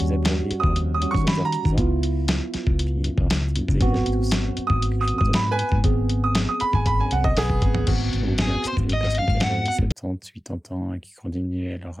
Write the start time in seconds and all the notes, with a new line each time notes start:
Already playing: G3 C#4 F#4
0.00 D#2, closed hi-hat
0.25 snare, closed hi-hat
0.51 muted fingered electric bass stroke, closed hi-hat
0.60 D#2 D#6, kick
0.76 closed hi-hat
0.94 D#6
1.02 G3 C#4 F#4, closed hi-hat
1.11 D#3 C#6, kick
1.27 B5, snare, closed hi-hat
1.45 A#5
1.52 closed hi-hat
1.65 D#3, kick
1.78 C#2 B3 E4 F4, kick, closed hi-hat
2.03 closed hi-hat
2.28 snare, closed hi-hat
2.54 muted fingered electric bass stroke, snare, closed hi-hat
2.67 C#2, kick
2.79 closed hi-hat
3.04 closed hi-hat
3.18 C#2, kick
3.30 snare, closed hi-hat
3.56 closed hi-hat
3.68 C#3, kick
3.81 G#1 B3 C4 F#4, kick, closed hi-hat
3.94 snare
4.06 G#1, closed hi-hat
4.31 snare, closed hi-hat
4.57 muted fingered electric bass stroke, closed hi-hat
4.67 G#1 D#6, kick
4.82 closed hi-hat
5.01 D#6
5.08 closed hi-hat
5.18 G#2 D#6, kick
5.33 B5, snare, closed hi-hat
5.51 B4 G#5
5.59 closed hi-hat
5.72 G#2, kick
5.84 G#1 B3 C4 G#4, kick, closed hi-hat
6.09 closed hi-hat
6.24 D#6
6.35 snare, closed hi-hat
6.49 D#6
6.60 B5, muted fingered electric bass stroke, closed hi-hat
6.73 G#1 G#5, kick
6.86 B5, kick, closed hi-hat
7.00 G#5
7.11 C2 F#5, closed hi-hat
7.24 D#5, kick
7.37 B1 B3 G#4, snare, closed hi-hat
7.50 kick
7.62 G#1 B3 C4 G#4, kick, closed hi-hat
7.75 floor tom
7.87 G#1 B3 C4 F#4, kick, closed hi-hat, crash
8.13 G#1, closed hi-hat
8.38 G#4, snare, closed hi-hat
8.64 muted fingered electric bass stroke, closed hi-hat
8.68 C5
8.77 G#1, kick
8.89 D#5, closed hi-hat
9.03 snare
9.15 F5, closed hi-hat
9.28 G#2, kick
9.40 F#5, snare, closed hi-hat
9.66 F#5, closed hi-hat
9.79 G#2, kick